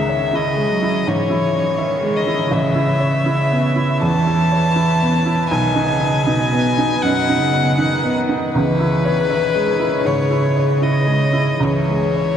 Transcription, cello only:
0.00 0.35 D#3 soft
0.34 0.71 C#3 soft
0.72 1.08 F#3 soft
1.06 1.81 E3 soft
1.80 2.50 D#3 soft
2.51 4.03 C#3 soft
4.02 5.50 E3 soft
5.51 5.90 D#3 medium
5.88 6.28 C#3 medium
6.26 7.02 B2 soft
7.02 7.41 B2 soft
7.39 7.81 C#3 medium
7.79 8.54 D#3 soft
8.52 9.29 E3 soft
9.31 10.07 D#3 soft
10.06 11.60 C#3 soft
11.61 12.37 E3 soft

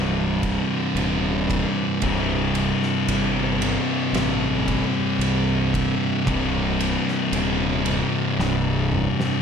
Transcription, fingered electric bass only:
0.00 0.59 C1 medium
0.95 1.64 D#1 loud
2.02 2.71 C1 medium
3.08 3.77 G1 loud
4.13 4.82 A1 medium
5.19 5.88 C2 medium
6.27 6.95 C1 loud
7.32 8.01 D#1 loud
8.39 9.07 C1 loud

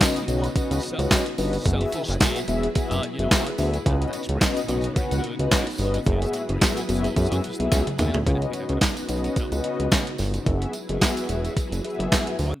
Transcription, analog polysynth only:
0.00 0.19 C#4 medium
0.00 0.19 F#4 medium
0.00 0.19 B4 medium
0.00 0.19 D#5 loud
0.28 0.46 C#4 medium
0.28 0.47 F#4 medium
0.28 0.47 B4 medium
0.28 0.47 D#5 loud
0.55 0.81 C#4 medium
0.55 0.82 F#4 medium
0.55 0.82 B4 medium
0.55 0.82 D#5 loud
0.98 1.24 C#4 medium
0.98 1.24 F#4 medium
0.98 1.24 B4 medium
0.98 1.24 D#5 loud
1.38 1.56 C#4 medium
1.38 1.56 F#4 medium
1.38 1.57 B4 medium
1.38 1.57 D#5 medium
1.65 2.01 B3 medium
1.65 2.01 F#4 medium
1.65 2.01 G#4 medium
1.65 2.01 E5 medium
2.20 2.39 B3 medium
2.20 2.39 F#4 medium
2.20 2.39 G#4 medium
2.20 2.39 E5 medium
2.48 2.67 B3 medium
2.48 2.67 F#4 medium
2.48 2.67 G#4 medium
2.48 2.67 E5 loud
2.76 3.02 B3 medium
2.76 3.02 F#4 medium
2.76 3.02 G#4 medium
2.76 3.02 E5 loud
3.19 3.44 B3 medium
3.19 3.44 F#4 medium
3.19 3.44 G#4 medium
3.19 3.45 E5 loud
3.58 3.77 B3 medium
3.58 3.77 F#4 medium
3.58 3.77 G#4 medium
3.58 3.77 E5 loud
3.86 4.21 C#4 medium
3.86 4.21 F#4 medium
3.86 4.21 B4 medium
3.86 4.21 D#5 medium
4.41 4.59 C#4 medium
4.41 4.59 F#4 medium
4.41 4.60 B4 medium
4.41 4.60 D#5 loud
4.69 4.87 C#4 medium
4.69 4.87 F#4 medium
4.69 4.87 B4 medium
4.69 4.87 D#5 loud
4.96 5.22 C#4 medium
4.96 5.22 F#4 medium
4.96 5.22 B4 medium
4.96 5.22 F#5 loud
5.39 5.65 C#4 medium
5.39 5.65 F#4 medium
5.39 5.65 B4 medium
5.39 5.65 D#5 loud
5.79 5.97 C#4 medium
5.79 5.97 F#4 medium
5.79 5.97 B4 medium
5.79 5.98 D#5 loud
6.06 6.41 B3 medium
6.06 6.42 F#4 medium
6.06 6.42 G#4 medium
6.06 6.42 E5 medium
6.61 6.80 B3 medium
6.61 6.80 F#4 medium
6.61 6.80 G#4 medium
6.61 6.80 E5 loud
6.88 7.07 B3 loud
6.88 7.07 F#4 medium
6.88 7.07 G#4 medium
6.88 7.07 E5 loud
7.16 7.42 B3 medium
7.16 7.42 F#4 medium
7.16 7.42 G#4 medium
7.16 7.43 E5 medium
7.59 7.85 B3 medium
7.59 7.85 F#4 medium
7.59 7.85 G#4 medium
7.59 7.85 E5 loud
7.99 8.17 B3 medium
7.99 8.17 F#4 medium
7.99 8.17 G#4 medium
7.99 8.18 E5 loud
8.26 8.78 C#4 medium
8.26 8.78 F#4 medium
8.26 8.78 B4 medium
8.26 8.79 D#5 medium
9.08 9.35 C#4 medium
9.08 9.35 F#4 medium
9.08 9.35 B4 medium
9.08 9.35 D#5 loud
9.51 10.11 C#4 medium
9.51 10.11 F#4 medium
9.51 10.11 B4 medium
9.51 10.12 D#5 loud
10.46 10.72 B3 medium
10.46 10.73 F#4 medium
10.46 10.73 G#4 medium
10.46 10.73 E5 medium
10.89 11.49 B3 medium
10.89 11.49 F#4 medium
10.89 11.49 G#4 medium
10.89 10.95 D#5 medium
10.96 11.52 E5 medium
11.84 12.36 B3 medium
11.84 12.36 F#4 medium
11.84 12.36 G#4 medium
11.84 12.36 E5 loud

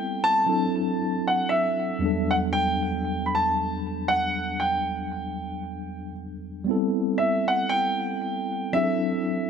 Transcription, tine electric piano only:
0.00 0.41 G3 medium
0.00 0.42 B3 medium
0.00 0.43 C4 medium
0.00 0.44 E4 medium
0.00 0.45 A4 medium
0.46 2.01 F#3 medium
0.46 2.02 C4 medium
0.46 2.02 D4 medium
0.46 2.03 E4 medium
0.46 2.03 A4 medium
1.99 6.10 E2 medium
1.99 6.11 G3 medium
1.99 6.11 B3 medium
2.03 6.13 F#3 medium
2.03 6.12 D4 medium
2.03 6.13 A4 medium
6.64 8.69 G3 medium
6.64 8.69 B3 medium
6.64 8.70 C4 medium
6.69 8.71 E4 medium
6.69 8.72 A4 medium
8.73 9.49 F#3 medium
8.73 9.49 C4 medium
8.73 9.49 D4 medium
8.73 9.49 E4 medium
8.73 8.83 G#4 medium
8.83 9.49 A4 medium

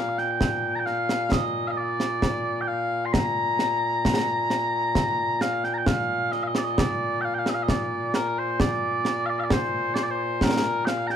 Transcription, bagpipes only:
0.00 11.15 A#2 medium
0.00 0.18 F5 medium
0.18 0.75 G5 medium
0.75 0.86 G5 medium
0.75 0.79 A#5 medium
0.86 1.32 F5 loud
1.32 1.67 D#5 medium
1.67 1.77 D#5 medium
1.67 1.71 F5 medium
1.77 2.61 D5 medium
2.61 2.68 G5 medium
2.68 3.06 F5 medium
3.06 3.13 C6 medium
3.13 5.41 A#5 loud
5.41 5.64 F5 medium
5.64 5.74 G5 medium
5.74 5.87 G5 medium
5.74 5.78 A#5 medium
5.87 6.32 F5 medium
6.32 6.43 D#5 medium
6.43 6.47 F5 medium
6.47 6.58 D#5 medium
6.58 6.64 D5 medium
6.64 6.79 D#5 medium
6.79 7.21 D5 medium
7.21 7.34 F5 medium
7.21 7.25 G5 medium
7.34 7.39 G5 medium
7.39 7.49 F5 medium
7.49 7.54 D#5 medium
7.54 7.63 F5 medium
7.63 7.69 D#5 medium
7.69 8.15 D5 medium
8.15 8.38 A#4 medium
8.38 8.60 C5 medium
8.60 9.26 D5 loud
9.26 9.39 D5 medium
9.26 9.29 F5 medium
9.39 9.44 F5 medium
9.44 9.53 D5 medium
9.53 9.94 C5 medium
9.94 10.03 C5 medium
9.94 9.98 D5 medium
10.03 10.11 D5 medium
10.11 10.43 C5 medium
10.43 10.85 A#4 medium
10.85 11.07 F5 medium
10.85 10.89 G5 medium
11.07 11.15 G5 medium
11.07 11.11 A#5 medium

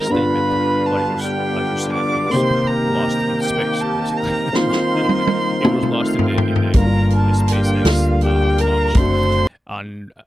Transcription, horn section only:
0.00 0.12 A#4 medium
0.13 1.19 D4 medium
0.13 1.19 F4 medium
0.13 1.19 B4 medium
1.24 2.29 B3 medium
1.24 2.30 D4 medium
1.24 1.97 G4 medium
1.96 2.33 D5 medium
2.34 3.27 D#4 medium
2.34 3.27 G4 medium
2.34 2.70 C5 medium
2.70 3.16 A#4 medium
3.44 4.50 A#3 medium
3.44 4.50 D#4 medium
3.44 4.13 G4 medium
4.17 4.54 A#4 medium
4.53 6.33 D#4 medium
4.53 6.38 C5 medium
6.76 7.82 D4 medium
6.76 7.82 F4 medium
6.76 7.45 A#4 medium
7.50 7.86 G4 medium
7.85 8.19 F4 medium
8.24 8.60 G4 medium
8.60 8.96 A#4 medium
8.96 9.47 A3 medium
8.96 9.47 C5 medium

